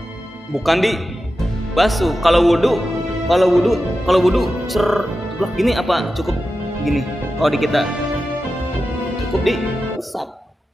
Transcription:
Already playing: A2 A3 C4 E4 A4 E5 C6
0.01 A2 B3
0.16 A1 A2 C4
0.31 A2 B3
0.47 A1 A2 C4
0.62 A2 C4, taiko
0.77 A1 A2 B3, taiko high
0.92 taiko low-mid
1.08 A1 A2 C4, taiko mid
1.24 taiko low
1.37 A1 A2 A3 E4 A4 C5 E5, concert bass drum, taiko, crash
1.41 C3 E3
1.54 taiko low
1.69 A1 A4 C5
1.85 A1 A4 C5, taiko
2.00 A1 A4 B4, taiko low
2.16 A1 A4 C5
2.31 A1 A4 C5, taiko
2.47 A1 A4 B4
2.60 A1 E4 A4 C5 E5
2.78 A1 A4 B4
2.93 A1 A4 C5
3.08 A1 A4 C5, taiko
3.23 A1 A4 B4, taiko low
3.53 A1 D4 A4 C5 D5
3.70 taiko low
3.84 A1 C4 A4 C5, taiko
4.01 taiko low
4.14 A1 A4 C5
4.29 A1 A4 C5, taiko
4.45 A1 B3 A4 B4, taiko low
4.59 A1 A4 C5
4.74 A1 A4 C5, taiko
4.90 A1 A4 B4
5.05 A1 A3 A4 C5
5.21 A1 A4 B4
5.36 A1 A4 C5
5.52 A1 A4 C5, taiko
5.67 A1 A4 B4, taiko low
5.97 A1 A4 C5
6.13 taiko low
6.27 F1 C3 F3 G#3 F4 G#4 C5 F5, taiko
6.45 taiko low
6.59 F1 C5
6.74 F1 C5, taiko
6.90 F1 B4 C5, taiko low
7.06 F1 C5
7.21 F1 C5, taiko
7.37 F1 B4 C5
7.51 F1 D4 C5 D5
7.67 F1 B4 C5
7.82 F1 C5
7.98 F1 C5, taiko
8.12 F1 B4 C5, taiko low
8.43 F1 C4 C5
8.59 taiko low
8.73 F1 B3 B4 C5, taiko
8.89 taiko low
9.04 F1 C5
9.19 F1 C5, taiko
9.33 F1 A3 A4 B4 C5, taiko low
9.50 F1 C5
9.64 F1 C5, taiko
9.81 F1 B4 C5
9.93 G#3

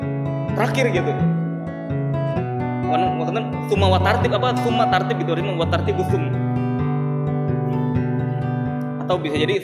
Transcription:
Already playing: E3 A3 C#4 F#4
0.02 C#3
0.25 E4
0.48 C#3 A3
0.72 C#4
0.96 F#4
1.19 E3
1.67 C#4
1.90 C#3
2.14 E4
2.36 B2 B3
2.60 D4
2.83 F#4
3.06 D3
3.53 D4
3.76 F#2
4.00 F#4
4.21 B2 B3
4.45 B3
4.57 D4
4.69 F#4
4.92 D3
5.40 D4
5.62 F#2
5.86 F#4
6.09 B2 G3
6.33 B3
6.56 G4
6.79 D3
7.27 B3
7.48 B2
7.73 A4
7.95 B2 G3
8.19 B3
8.41 G4
8.65 D3
9.13 B3
9.36 B2

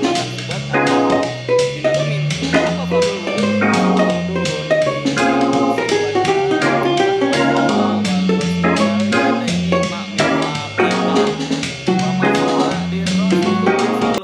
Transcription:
Already playing: A#1
0.02 F4, snare
0.14 B1, kick, hi-hat pedal, ride
0.38 ride
0.51 C#2, kick, ride
0.73 B3 C#4 D#4 F4 G#4
0.86 A#1, kick, hi-hat pedal, ride
1.10 D#5, kick, ride
1.22 B1, kick, ride
1.49 B4
1.58 C#2, kick, hi-hat pedal, ride
1.84 D#5
1.94 D2, kick, ride
1.99 D5
2.30 E2, kick, hi-hat pedal, ride
2.42 snare
2.53 B3 D4 E4 F4 G#4 D#5, snare, ride
2.66 F2, kick, ride
2.91 B4
3.02 G2, kick, hi-hat pedal, ride
3.27 D5
3.37 G#2, kick, ride
3.43 C5
3.61 A#3 C4 D#4 F#4 G#4
3.73 F#2, kick, hi-hat pedal, ride
3.97 D#5, ride
4.09 F2, kick, ride
4.36 C5
4.45 D#2, kick, hi-hat pedal, ride
4.71 D#5
4.81 C#2, kick, ride
4.86 C#5
5.05 snare
5.17 C2 A#3 C4 C#4 F4 G#4, kick, hi-hat pedal, ride
5.41 ride
5.53 A#1, kick, ride
5.78 A#4
5.88 G#1 G#4, kick, hi-hat pedal, ride
6.15 F#4
6.25 D#2 G4, kick, ride
6.37 C#2
6.49 A#1 D#4
6.60 C#2 A#3 C#4 D#4 F4 G4, kick, hi-hat pedal, ride
6.85 F4
6.97 A#1 G4, kick, ride
7.21 C#4
7.32 C#2 A#3 C#4 D#4 F4 A#4, kick, hi-hat pedal, ride
7.56 ride
7.68 G#2 A#3 C4 D#4 F#4 G#4, kick, ride
8.04 F#2, kick, hi-hat pedal, ride
8.29 A4
8.40 F2, kick, ride
8.64 A3 C#4 D#4 F4 G#4
8.76 G#2 C#5, kick, hi-hat pedal, ride
9.00 ride
9.11 A#2 A#3 C4 C#4 F4 G#4, kick, ride
9.47 F2, kick, hi-hat pedal, ride
9.72 C#5
9.83 G2, kick, ride
10.18 D#2 A#3 C#4 D#4 E4 G4 E5, kick, hi-hat pedal, ride
10.42 ride
10.55 G#1, kick, ride
10.78 F#3 A#3 C4 D#4 F#4 G#4
10.91 A#1, kick, hi-hat pedal, ride
11.03 G#1
11.15 F#1 G#3 G#4, snare
11.27 D#2, kick, ride
11.39 snare
11.51 snare
11.62 C2, kick, hi-hat pedal, ride
11.86 F#3 F#4, ride
11.99 C#2, kick, ride
12.22 G#3 B3 C#4 D#4 F4 G#4
12.34 D#2, kick, hi-hat pedal, ride
12.47 snare
12.58 D#2, snare
12.70 F2, kick, ride
13.06 F#2, kick, hi-hat pedal, ride
13.30 F3 F4, ride
13.42 G#2 F#4, kick, ride
13.46 F#3
13.65 G#2 G3 A#3 C4 D#4 F#4 G4 G#4
13.78 A#2, kick, hi-hat pedal, ride
13.82 G#3 G#4
14.02 A#3 A#4, kick, ride
14.14 G#2, kick, ride

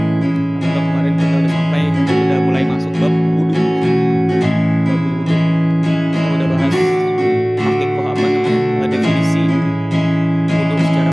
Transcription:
Already playing: A1 A2 E3 G#3 C#4 E4
0.21 G#3 C#4 E4
0.34 A1
0.61 E3 G#3 C#4 E4
1.18 E3 G#3 C#4 E4
1.48 E3 G#3 C#4 E4
1.77 G#1
1.94 G#3 C#4 E4
2.06 A1 A2 E3 A3 C#4 F#4
2.54 A3 C#4 F#4
2.64 A1
2.94 E3 A3 C#4 F#4
3.53 E3 A3 C#4 F#4
3.81 B1 E3 A3 C#4
3.85 F#4
4.10 G#1
4.29 A3 C#4 F#4
4.39 A1 A2 E3 G#3 C#4
4.43 E4
4.86 G#3 C#4 E4
4.97 A1
5.26 E3 G#3 C#4
5.30 E4
5.83 E3 G#3 C#4 E4
6.13 E3 G#3 C#4 E4
6.43 G#1
6.58 G#3 C#4 E4
6.71 A1 A2 D3 A3 D4 F#4
7.18 A3 D4 F#4
7.30 A1
7.57 D3 A3 D4 F#4
8.15 D3 A3 D4 F#4
8.44 B1 D3 A3 D4 F#4
8.75 G#1
8.91 A3 D4 F#4
9.02 A1 A2 E3 G#3 C#4 E4
9.48 G#3 C#4 E4
9.62 A1
9.91 E3 G#3 C#4 E4
10.48 E3 G#3 C#4 E4
10.77 E3 G#3 C#4 E4
11.07 G#1

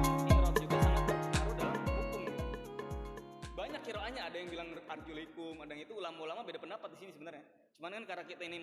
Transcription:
Already playing: D#3 C#4 D#4 F4 G#4 C#5
0.04 high agogo, shaker
0.19 shaker
0.29 kick, high agogo, low woodblock, shaker
0.45 shaker
0.56 cross-stick, shaker
0.70 D#3 D#4 F4 G#4 C#5, high agogo, shaker
0.82 kick, shaker
0.97 high agogo, shaker
1.08 D#3 D#4 F4 G#4 D#5, cross-stick, shaker
1.23 shaker
1.34 kick, clap, high agogo, shaker
1.49 shaker
1.60 C#3 G#3 B3 D#4 F4 A#4, high agogo, shaker
1.74 cross-stick, shaker
1.87 C#5, kick, high agogo, shaker
2.01 shaker
2.13 high agogo, shaker
2.26 C#3 G#3 B3 D#4 F4 B4, cross-stick, shaker
2.38 kick, high agogo, low woodblock, shaker
2.54 cross-stick, shaker
2.65 G#4, shaker
2.79 C#3 G#3 B3 D#4 F4 C#5, cross-stick, high agogo, shaker
2.91 kick, shaker
3.05 high agogo, shaker
3.17 F4, cross-stick, shaker
3.32 shaker
3.43 kick, clap, high agogo, shaker
3.58 shaker
3.69 B2 B3 C#4 D#4 A#4, cross-stick, high agogo, shaker
3.83 shaker
3.95 kick, high agogo, shaker
4.10 shaker
4.21 high agogo, shaker
4.36 shaker
4.47 kick, clap, high agogo, low woodblock, shaker
4.63 shaker
4.74 cross-stick, shaker
4.87 B2 B3 C#4 D#4 A#4, cross-stick, high agogo, shaker
5.00 kick, shaker
5.14 high agogo, shaker
5.25 B2 B3 C#4 D#4 A#4, cross-stick, shaker
5.40 shaker
5.51 kick, clap, high agogo, low woodblock, shaker
5.67 shaker
5.77 B2 B3 C#4 D#4 A#4, high agogo, shaker
5.92 cross-stick, shaker

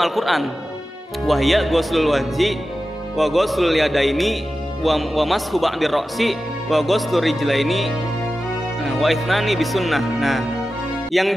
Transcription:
Already playing: F#3 C#4 A#4
0.01 A#4
0.38 G#3 C#4 F#4 A#4 C#5
0.50 F#3
0.59 F3
0.67 F#3
1.11 C#2 G#3 C#4 F4 C#5
1.68 A#3
1.86 A#1 A#2 G#3 C#4 F#4 C#5
2.48 F#3
2.67 G#1 G#2 F3 D#4 G#4 C5
3.29 D#3
3.49 C#2 C#3 F4 G#4 C#5
4.35 F5
4.79 D#5
5.23 F5
5.66 C#5
6.07 A#1 F3 A#3 C#4 F4 A#4 C#5 A#5
6.28 A#4 F5
6.48 C#4 F4 C#5 A#5
6.67 C4 A#4 C5 F5
6.86 F3 A#3 F4 A#4 C#5 A#5
7.06 A#4 F5
7.26 C#4 F4 C#5 A#5
7.46 A#4 F5
7.64 D#4 F4 C#5 D#5 A#5
7.84 A#4 F5
8.03 F4 C#5 F5 A#5
8.22 A#4 F5
8.42 F#3 D#4 F#4 A#4 D#5 F#5 A#5
8.62 A#4 F#5
8.80 D#4 F#4 D#5 A#5
9.00 A#4 F#5
9.18 C#4 F#4 C#5 D#5 A#5
9.37 A#4 F#5
9.56 C4 F#4 C5 D#5 A#5
9.75 A#4 F#5
9.94 F#3 A#3 F#4 A#4 D#5 A#5
10.14 A#4 F#5
10.33 F#4 D#5 A#5
10.51 A#4 F#5
10.71 A#1 F3 A#3 C#4 F4 A#4 C#5 F5 A#5
10.91 A#4 F5

